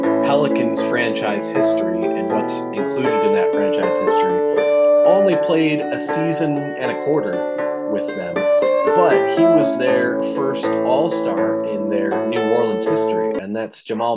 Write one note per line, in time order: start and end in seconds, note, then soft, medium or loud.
0.00 0.76 A2 medium
0.00 1.31 C#4 medium
0.04 0.49 E3 medium
0.50 0.77 E3 soft
0.77 1.53 A2 medium
0.77 1.25 E3 soft
1.26 3.06 E3 soft
1.55 3.02 A2 medium
1.55 3.02 E4 soft
2.02 3.03 G4 soft
2.30 2.77 B2 medium
2.77 3.06 C#3 medium
3.04 3.82 D3 medium
3.04 3.82 A4 medium
3.53 4.29 D4 soft
3.82 4.56 D3 medium
3.82 4.07 C5 medium
4.07 4.57 A4 medium
4.29 6.05 D4 soft
4.56 5.30 D3 medium
4.56 6.84 D5 medium
5.04 5.80 F#4 soft
5.32 6.04 D3 medium
5.81 6.05 F#4 medium
6.08 6.83 D3 medium
6.08 6.55 F#4 soft
6.56 8.85 F#4 soft
6.84 7.57 D3 medium
6.84 8.07 C5 soft
7.33 8.83 D4 soft
7.58 8.34 D3 medium
8.08 8.36 C5 soft
8.36 9.08 D3 medium
8.36 8.61 D5 medium
8.62 8.86 C5 medium
8.84 9.08 D4 soft
8.84 9.10 A4 medium
9.10 9.86 A2 medium
9.10 9.36 G4 medium
9.37 9.61 E4 medium
9.60 12.10 C#4 soft
9.87 10.62 A2 medium
9.87 10.35 E3 soft
10.35 10.63 E3 soft
10.63 11.36 A2 medium
10.63 11.11 E3 soft
11.11 13.39 E3 soft
11.37 12.09 A2 medium
12.11 12.85 A2 medium
12.11 12.36 F#4 medium
12.36 12.86 A4 soft
12.86 13.39 A2 medium
12.86 13.39 A4 soft
13.34 13.39 C#4 soft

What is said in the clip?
Pelicans franchise history and what's included in that franchise history only played a season and a quarter with them, but he was their first All Star in their New Orleans history, and that's Jamal